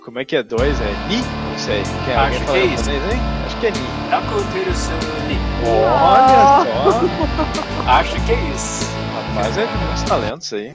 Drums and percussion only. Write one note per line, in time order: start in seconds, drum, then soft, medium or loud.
0.58 kick medium
0.58 open hi-hat soft
1.22 open hi-hat soft
1.85 open hi-hat soft
2.16 kick medium
2.47 open hi-hat soft
2.80 kick medium
3.11 kick medium
3.11 open hi-hat soft
3.74 snare medium
3.74 open hi-hat soft
4.39 open hi-hat soft
4.70 kick medium
5.01 snare medium
5.01 open hi-hat soft
5.19 snare soft
5.33 kick medium
5.65 open hi-hat soft
6.28 snare medium
6.28 open hi-hat soft
6.91 open hi-hat soft
7.22 kick medium
7.54 snare medium
7.54 open hi-hat soft
7.71 snare soft
7.86 kick medium
8.17 kick loud
8.17 open hi-hat soft
8.80 snare loud
8.80 open hi-hat soft
9.43 open hi-hat soft
9.75 kick medium
10.06 snare medium
10.06 open hi-hat soft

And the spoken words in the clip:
Como é que é dois? É Ni? Não sei. Alguém Acho fala que é isso. japonês, hein? Acho que é Ni. Takuterusu ni. Olha só. Acho que é isso. Rapaz é de muitos talentos aí.